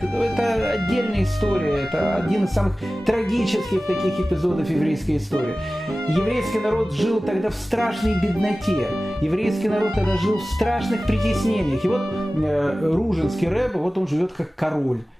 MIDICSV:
0, 0, Header, 1, 4, 480
1, 0, Start_track
1, 0, Time_signature, 9, 3, 24, 8
1, 0, Tempo, 556070
1, 5516, Tempo, 542495
1, 11978, End_track
2, 0, Start_track
2, 0, Title_t, "Erhu"
2, 0, Program_c, 0, 110
2, 0, Note_on_c, 0, 79, 114
2, 495, Note_off_c, 0, 79, 0
2, 527, Note_on_c, 0, 77, 95
2, 945, Note_off_c, 0, 77, 0
2, 945, Note_on_c, 0, 77, 56
2, 1020, Note_on_c, 0, 75, 92
2, 1033, Note_off_c, 0, 77, 0
2, 1513, Note_on_c, 0, 77, 93
2, 1526, Note_off_c, 0, 75, 0
2, 1966, Note_off_c, 0, 77, 0
2, 1976, Note_on_c, 0, 79, 76
2, 2166, Note_off_c, 0, 79, 0
2, 2439, Note_on_c, 0, 71, 70
2, 2502, Note_on_c, 0, 72, 60
2, 2515, Note_off_c, 0, 71, 0
2, 2577, Note_on_c, 0, 71, 56
2, 2590, Note_off_c, 0, 72, 0
2, 2628, Note_on_c, 0, 72, 74
2, 2641, Note_off_c, 0, 71, 0
2, 2693, Note_on_c, 0, 71, 76
2, 2706, Note_off_c, 0, 72, 0
2, 2917, Note_on_c, 0, 72, 86
2, 2930, Note_off_c, 0, 71, 0
2, 3147, Note_on_c, 0, 71, 96
2, 3160, Note_off_c, 0, 72, 0
2, 3265, Note_off_c, 0, 71, 0
2, 3270, Note_on_c, 0, 74, 102
2, 3727, Note_off_c, 0, 74, 0
2, 4598, Note_on_c, 0, 75, 90
2, 4650, Note_on_c, 0, 77, 74
2, 4663, Note_off_c, 0, 75, 0
2, 4695, Note_on_c, 0, 75, 83
2, 4708, Note_off_c, 0, 77, 0
2, 5088, Note_on_c, 0, 77, 96
2, 5101, Note_off_c, 0, 75, 0
2, 5313, Note_on_c, 0, 74, 93
2, 5326, Note_off_c, 0, 77, 0
2, 5446, Note_on_c, 0, 72, 100
2, 5459, Note_off_c, 0, 74, 0
2, 5928, Note_off_c, 0, 72, 0
2, 6753, Note_on_c, 0, 77, 76
2, 6812, Note_on_c, 0, 79, 74
2, 6826, Note_off_c, 0, 77, 0
2, 6874, Note_on_c, 0, 77, 89
2, 6888, Note_off_c, 0, 79, 0
2, 7256, Note_off_c, 0, 77, 0
2, 7268, Note_on_c, 0, 79, 96
2, 7469, Note_off_c, 0, 79, 0
2, 7507, Note_on_c, 0, 75, 100
2, 7629, Note_on_c, 0, 74, 94
2, 7642, Note_off_c, 0, 75, 0
2, 8105, Note_off_c, 0, 74, 0
2, 8435, Note_on_c, 0, 75, 78
2, 8539, Note_on_c, 0, 77, 92
2, 8552, Note_off_c, 0, 75, 0
2, 8651, Note_on_c, 0, 79, 102
2, 8664, Note_off_c, 0, 77, 0
2, 8765, Note_off_c, 0, 79, 0
2, 8770, Note_on_c, 0, 83, 105
2, 8914, Note_on_c, 0, 84, 87
2, 8927, Note_off_c, 0, 83, 0
2, 9023, Note_off_c, 0, 84, 0
2, 9029, Note_on_c, 0, 83, 88
2, 9265, Note_on_c, 0, 80, 80
2, 9278, Note_off_c, 0, 83, 0
2, 9403, Note_on_c, 0, 79, 80
2, 9416, Note_off_c, 0, 80, 0
2, 9506, Note_on_c, 0, 77, 80
2, 9519, Note_off_c, 0, 79, 0
2, 9618, Note_on_c, 0, 75, 89
2, 9631, Note_off_c, 0, 77, 0
2, 9746, Note_off_c, 0, 75, 0
2, 9751, Note_on_c, 0, 74, 97
2, 9989, Note_off_c, 0, 74, 0
2, 9999, Note_on_c, 0, 72, 89
2, 10123, Note_on_c, 0, 71, 85
2, 10136, Note_off_c, 0, 72, 0
2, 10254, Note_on_c, 0, 74, 86
2, 10268, Note_off_c, 0, 71, 0
2, 10940, Note_off_c, 0, 74, 0
2, 11978, End_track
3, 0, Start_track
3, 0, Title_t, "Nylon-string guitar"
3, 0, Program_c, 1, 24
3, 268, Note_on_c, 1, 55, 45
3, 271, Note_on_c, 1, 59, 47
3, 275, Note_on_c, 1, 62, 54
3, 278, Note_on_c, 1, 67, 65
3, 448, Note_off_c, 1, 55, 0
3, 448, Note_off_c, 1, 59, 0
3, 451, Note_off_c, 1, 62, 0
3, 452, Note_off_c, 1, 67, 0
3, 751, Note_on_c, 1, 55, 66
3, 758, Note_on_c, 1, 59, 60
3, 765, Note_on_c, 1, 62, 56
3, 770, Note_on_c, 1, 67, 78
3, 937, Note_off_c, 1, 55, 0
3, 941, Note_off_c, 1, 59, 0
3, 944, Note_off_c, 1, 62, 0
3, 947, Note_off_c, 1, 67, 0
3, 1246, Note_on_c, 1, 55, 60
3, 1250, Note_on_c, 1, 59, 55
3, 1254, Note_on_c, 1, 62, 50
3, 1263, Note_on_c, 1, 67, 64
3, 1433, Note_off_c, 1, 55, 0
3, 1435, Note_off_c, 1, 59, 0
3, 1437, Note_off_c, 1, 62, 0
3, 1442, Note_off_c, 1, 67, 0
3, 1720, Note_on_c, 1, 55, 66
3, 1731, Note_on_c, 1, 59, 60
3, 1733, Note_on_c, 1, 62, 57
3, 1740, Note_on_c, 1, 67, 63
3, 1901, Note_off_c, 1, 55, 0
3, 1906, Note_off_c, 1, 59, 0
3, 1908, Note_off_c, 1, 62, 0
3, 1909, Note_off_c, 1, 67, 0
3, 1934, Note_on_c, 1, 55, 61
3, 1942, Note_on_c, 1, 59, 61
3, 1950, Note_on_c, 1, 62, 63
3, 1952, Note_on_c, 1, 67, 71
3, 2116, Note_off_c, 1, 55, 0
3, 2120, Note_off_c, 1, 59, 0
3, 2124, Note_off_c, 1, 62, 0
3, 2124, Note_off_c, 1, 67, 0
3, 2422, Note_on_c, 1, 55, 50
3, 2428, Note_on_c, 1, 59, 50
3, 2434, Note_on_c, 1, 62, 44
3, 2440, Note_on_c, 1, 67, 49
3, 2609, Note_off_c, 1, 55, 0
3, 2612, Note_off_c, 1, 59, 0
3, 2614, Note_off_c, 1, 62, 0
3, 2618, Note_off_c, 1, 67, 0
3, 2910, Note_on_c, 1, 55, 60
3, 2914, Note_on_c, 1, 59, 56
3, 2920, Note_on_c, 1, 62, 53
3, 2924, Note_on_c, 1, 67, 64
3, 3099, Note_off_c, 1, 55, 0
3, 3100, Note_off_c, 1, 59, 0
3, 3104, Note_off_c, 1, 62, 0
3, 3106, Note_off_c, 1, 67, 0
3, 3405, Note_on_c, 1, 55, 53
3, 3409, Note_on_c, 1, 59, 52
3, 3414, Note_on_c, 1, 62, 46
3, 3421, Note_on_c, 1, 67, 64
3, 3593, Note_off_c, 1, 55, 0
3, 3595, Note_off_c, 1, 59, 0
3, 3597, Note_off_c, 1, 62, 0
3, 3601, Note_off_c, 1, 67, 0
3, 3875, Note_on_c, 1, 55, 65
3, 3884, Note_on_c, 1, 59, 59
3, 3888, Note_on_c, 1, 62, 76
3, 3893, Note_on_c, 1, 67, 72
3, 4057, Note_off_c, 1, 55, 0
3, 4061, Note_off_c, 1, 59, 0
3, 4063, Note_off_c, 1, 62, 0
3, 4065, Note_off_c, 1, 67, 0
3, 4087, Note_on_c, 1, 55, 70
3, 4091, Note_on_c, 1, 59, 70
3, 4096, Note_on_c, 1, 62, 70
3, 4103, Note_on_c, 1, 67, 82
3, 4270, Note_off_c, 1, 55, 0
3, 4272, Note_off_c, 1, 59, 0
3, 4273, Note_off_c, 1, 62, 0
3, 4278, Note_off_c, 1, 67, 0
3, 4579, Note_on_c, 1, 56, 55
3, 4584, Note_on_c, 1, 60, 51
3, 4587, Note_on_c, 1, 63, 50
3, 4592, Note_on_c, 1, 68, 65
3, 4762, Note_off_c, 1, 56, 0
3, 4764, Note_off_c, 1, 60, 0
3, 4767, Note_off_c, 1, 63, 0
3, 4769, Note_off_c, 1, 68, 0
3, 5071, Note_on_c, 1, 56, 58
3, 5076, Note_on_c, 1, 60, 57
3, 5083, Note_on_c, 1, 63, 52
3, 5088, Note_on_c, 1, 68, 61
3, 5252, Note_off_c, 1, 56, 0
3, 5256, Note_off_c, 1, 60, 0
3, 5257, Note_off_c, 1, 63, 0
3, 5261, Note_off_c, 1, 68, 0
3, 5559, Note_on_c, 1, 56, 58
3, 5568, Note_on_c, 1, 60, 53
3, 5569, Note_on_c, 1, 63, 55
3, 5573, Note_on_c, 1, 68, 63
3, 5745, Note_off_c, 1, 56, 0
3, 5749, Note_off_c, 1, 63, 0
3, 5750, Note_off_c, 1, 60, 0
3, 5752, Note_off_c, 1, 68, 0
3, 6038, Note_on_c, 1, 56, 86
3, 6043, Note_on_c, 1, 60, 69
3, 6049, Note_on_c, 1, 63, 64
3, 6051, Note_on_c, 1, 68, 86
3, 6217, Note_off_c, 1, 56, 0
3, 6220, Note_off_c, 1, 60, 0
3, 6221, Note_off_c, 1, 63, 0
3, 6224, Note_off_c, 1, 68, 0
3, 6250, Note_on_c, 1, 56, 70
3, 6257, Note_on_c, 1, 60, 65
3, 6261, Note_on_c, 1, 63, 65
3, 6266, Note_on_c, 1, 68, 84
3, 6432, Note_off_c, 1, 56, 0
3, 6435, Note_off_c, 1, 60, 0
3, 6437, Note_off_c, 1, 63, 0
3, 6440, Note_off_c, 1, 68, 0
3, 6742, Note_on_c, 1, 55, 52
3, 6747, Note_on_c, 1, 59, 49
3, 6751, Note_on_c, 1, 62, 53
3, 6755, Note_on_c, 1, 67, 59
3, 6928, Note_off_c, 1, 55, 0
3, 6931, Note_off_c, 1, 59, 0
3, 6933, Note_off_c, 1, 62, 0
3, 6935, Note_off_c, 1, 67, 0
3, 7242, Note_on_c, 1, 55, 51
3, 7247, Note_on_c, 1, 59, 55
3, 7250, Note_on_c, 1, 62, 59
3, 7259, Note_on_c, 1, 67, 67
3, 7426, Note_off_c, 1, 55, 0
3, 7429, Note_off_c, 1, 59, 0
3, 7430, Note_off_c, 1, 62, 0
3, 7434, Note_off_c, 1, 67, 0
3, 7732, Note_on_c, 1, 55, 56
3, 7740, Note_on_c, 1, 59, 53
3, 7745, Note_on_c, 1, 62, 46
3, 7752, Note_on_c, 1, 67, 75
3, 7919, Note_off_c, 1, 55, 0
3, 7922, Note_off_c, 1, 59, 0
3, 7925, Note_off_c, 1, 62, 0
3, 7929, Note_off_c, 1, 67, 0
3, 8204, Note_on_c, 1, 55, 88
3, 8207, Note_on_c, 1, 59, 68
3, 8216, Note_on_c, 1, 62, 65
3, 8220, Note_on_c, 1, 67, 73
3, 8385, Note_off_c, 1, 55, 0
3, 8386, Note_off_c, 1, 59, 0
3, 8391, Note_off_c, 1, 62, 0
3, 8393, Note_off_c, 1, 67, 0
3, 8427, Note_on_c, 1, 55, 62
3, 8432, Note_on_c, 1, 59, 56
3, 8437, Note_on_c, 1, 62, 61
3, 8442, Note_on_c, 1, 67, 82
3, 8604, Note_off_c, 1, 55, 0
3, 8606, Note_off_c, 1, 59, 0
3, 8609, Note_off_c, 1, 62, 0
3, 8612, Note_off_c, 1, 67, 0
3, 8910, Note_on_c, 1, 55, 56
3, 8917, Note_on_c, 1, 59, 52
3, 8924, Note_on_c, 1, 62, 51
3, 8929, Note_on_c, 1, 67, 55
3, 9094, Note_off_c, 1, 55, 0
3, 9098, Note_off_c, 1, 59, 0
3, 9101, Note_off_c, 1, 62, 0
3, 9103, Note_off_c, 1, 67, 0
3, 9408, Note_on_c, 1, 55, 69
3, 9412, Note_on_c, 1, 59, 61
3, 9421, Note_on_c, 1, 62, 54
3, 9427, Note_on_c, 1, 67, 67
3, 9589, Note_off_c, 1, 55, 0
3, 9591, Note_off_c, 1, 59, 0
3, 9595, Note_off_c, 1, 62, 0
3, 9599, Note_off_c, 1, 67, 0
3, 9895, Note_on_c, 1, 55, 62
3, 9902, Note_on_c, 1, 59, 62
3, 9910, Note_on_c, 1, 62, 55
3, 9914, Note_on_c, 1, 67, 70
3, 10078, Note_off_c, 1, 55, 0
3, 10083, Note_off_c, 1, 59, 0
3, 10084, Note_off_c, 1, 62, 0
3, 10088, Note_off_c, 1, 67, 0
3, 10368, Note_on_c, 1, 55, 61
3, 10377, Note_on_c, 1, 59, 57
3, 10379, Note_on_c, 1, 62, 59
3, 10385, Note_on_c, 1, 67, 66
3, 10543, Note_off_c, 1, 55, 0
3, 10548, Note_off_c, 1, 59, 0
3, 10548, Note_off_c, 1, 62, 0
3, 10552, Note_off_c, 1, 67, 0
3, 10578, Note_on_c, 1, 55, 63
3, 10585, Note_on_c, 1, 59, 55
3, 10590, Note_on_c, 1, 62, 59
3, 10599, Note_on_c, 1, 67, 73
3, 10755, Note_off_c, 1, 55, 0
3, 10759, Note_off_c, 1, 59, 0
3, 10761, Note_off_c, 1, 62, 0
3, 10766, Note_off_c, 1, 67, 0
3, 11065, Note_on_c, 1, 55, 59
3, 11068, Note_on_c, 1, 59, 57
3, 11074, Note_on_c, 1, 62, 56
3, 11079, Note_on_c, 1, 67, 58
3, 11246, Note_off_c, 1, 55, 0
3, 11247, Note_off_c, 1, 59, 0
3, 11250, Note_off_c, 1, 62, 0
3, 11253, Note_off_c, 1, 67, 0
3, 11553, Note_on_c, 1, 55, 75
3, 11560, Note_on_c, 1, 59, 65
3, 11567, Note_on_c, 1, 62, 64
3, 11574, Note_on_c, 1, 67, 85
3, 11734, Note_off_c, 1, 55, 0
3, 11737, Note_off_c, 1, 59, 0
3, 11741, Note_off_c, 1, 62, 0
3, 11744, Note_off_c, 1, 67, 0
3, 11978, End_track
4, 0, Start_track
4, 0, Title_t, "Upright bass"
4, 0, Program_c, 2, 32
4, 0, Note_on_c, 2, 31, 94
4, 293, Note_off_c, 2, 31, 0
4, 485, Note_on_c, 2, 38, 89
4, 786, Note_off_c, 2, 38, 0
4, 988, Note_on_c, 2, 31, 96
4, 1286, Note_off_c, 2, 31, 0
4, 1486, Note_on_c, 2, 38, 70
4, 1896, Note_off_c, 2, 38, 0
4, 2167, Note_on_c, 2, 31, 92
4, 2330, Note_off_c, 2, 31, 0
4, 2654, Note_on_c, 2, 38, 78
4, 2952, Note_off_c, 2, 38, 0
4, 3147, Note_on_c, 2, 31, 73
4, 3445, Note_off_c, 2, 31, 0
4, 3644, Note_on_c, 2, 38, 85
4, 3794, Note_off_c, 2, 38, 0
4, 4319, Note_on_c, 2, 32, 87
4, 4482, Note_off_c, 2, 32, 0
4, 4803, Note_on_c, 2, 39, 84
4, 5100, Note_off_c, 2, 39, 0
4, 5303, Note_on_c, 2, 32, 67
4, 5598, Note_off_c, 2, 32, 0
4, 5797, Note_on_c, 2, 39, 82
4, 5948, Note_off_c, 2, 39, 0
4, 6479, Note_on_c, 2, 31, 92
4, 6644, Note_off_c, 2, 31, 0
4, 6977, Note_on_c, 2, 38, 77
4, 7275, Note_off_c, 2, 38, 0
4, 7473, Note_on_c, 2, 31, 74
4, 7771, Note_off_c, 2, 31, 0
4, 7966, Note_on_c, 2, 38, 90
4, 8117, Note_off_c, 2, 38, 0
4, 8655, Note_on_c, 2, 31, 103
4, 8816, Note_off_c, 2, 31, 0
4, 9158, Note_on_c, 2, 38, 87
4, 9450, Note_off_c, 2, 38, 0
4, 9637, Note_on_c, 2, 31, 80
4, 9932, Note_off_c, 2, 31, 0
4, 10129, Note_on_c, 2, 38, 96
4, 10277, Note_off_c, 2, 38, 0
4, 10817, Note_on_c, 2, 31, 83
4, 10975, Note_off_c, 2, 31, 0
4, 11297, Note_on_c, 2, 38, 89
4, 11589, Note_off_c, 2, 38, 0
4, 11774, Note_on_c, 2, 31, 91
4, 11978, Note_off_c, 2, 31, 0
4, 11978, End_track
0, 0, End_of_file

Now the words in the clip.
Ну, это отдельная история, это один из самых трагических таких эпизодов еврейской истории. Еврейский народ жил тогда в страшной бедноте. Еврейский народ тогда жил в страшных притеснениях. И вот э, Ружинский рэб, вот он живет как король